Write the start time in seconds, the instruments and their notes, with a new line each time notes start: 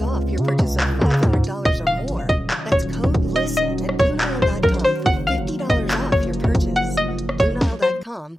Already playing: 808-style bass C#2, ambient pad C3 C#3 F4
0.38 808-style bass C#3, closed hi-hat
0.48 cross-stick
0.59 808-style bass C#2, kick, closed hi-hat
0.80 clap, closed hi-hat
0.91 808-style bass C2
1.02 808-style bass C#3, kick
1.12 clap
1.23 808-style bass G#2, kick, closed hi-hat
1.33 kick
1.44 closed hi-hat
1.65 808-style bass D#1, ambient pad D#3 F#3 C#4, synth pluck D#5, kick, closed hi-hat
1.87 synth pluck F5
2.08 808-style bass A#1, closed hi-hat
2.19 808-style bass D#1
2.29 808-style bass D#1, synth pluck D#5, kick, closed hi-hat
2.50 clap, closed hi-hat
2.72 808-style bass D#1, synth pluck C#5, kick, closed hi-hat
2.82 closed hi-hat
2.93 closed hi-hat
3.04 808-style bass D#1, kick
3.14 808-style bass D#1, kick, closed hi-hat
3.36 synth pluck D#5, closed hi-hat
3.57 synth pluck D#5
3.78 closed hi-hat
3.89 cross-stick
3.99 808-style bass D#1, synth pluck C#5, kick, closed hi-hat
4.21 clap, closed hi-hat
4.42 808-style bass D#1, synth pluck C5, kick
4.63 808-style bass A#1, synth pluck A#4, kick, closed hi-hat
4.69 closed hi-hat
4.74 closed hi-hat
4.79 closed hi-hat
4.84 synth pluck C5, open hi-hat
5.06 808-style bass F#1, ambient pad F3 A#3, synth pluck F#5, kick, closed hi-hat
5.27 808-style bass C#2, synth pluck F5
5.38 808-style bass F#1
5.48 closed hi-hat
5.70 808-style bass F#1, synth pluck D#5, kick, closed hi-hat
5.91 clap, closed hi-hat
6.12 808-style bass F#1, synth pluck C#5, kick, closed hi-hat
6.23 closed hi-hat
6.33 closed hi-hat
6.44 808-style bass F#1, kick
6.55 808-style bass F#1, kick, closed hi-hat
6.76 synth pluck F#5, closed hi-hat
6.97 808-style bass F1, synth pluck D#5
7.19 808-style bass F#1, closed hi-hat
7.29 cross-stick
7.40 808-style bass F#1, synth pluck C#5, kick, closed hi-hat
7.61 kick, snare
7.82 synth pluck C5